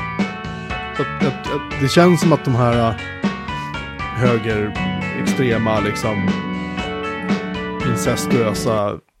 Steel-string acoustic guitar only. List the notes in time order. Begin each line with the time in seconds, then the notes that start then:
4.75 D3 F#3 B3 D4
5.13 F#3 B3 D4
5.39 F#3 B3 D4
5.78 D3 F#3 B3 D4
6.16 G2 D3 F#3 B3 D4
6.41 F#3 B3 D4
6.80 F#3 A3 D4
7.16 F#3 A3 D4
7.42 F#3 A3 D4
7.81 F#3 A3 D4
8.18 F#2 C#3 F#3 A3 D4
8.43 F#3 A3 D4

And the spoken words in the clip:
Så att, att, att det känns som att de här äh, högerextrema, liksom incestuösa